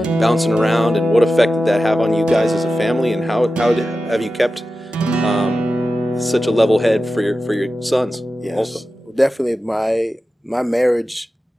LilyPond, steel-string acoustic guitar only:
\new Staff \with { instrumentName = "Steel-string acoustic guitar" } { \time 4/4 \key e \minor \tempo 4 = 44 e8 b4. <g b fis'>4 <g b fis'>4 | <e g b fis'>1 | }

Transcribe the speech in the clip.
bouncing around and what effect did that have on you guys as a family and how how did, have you kept um, such a level head for your for your sons? yes, Also. definitely my my marriage.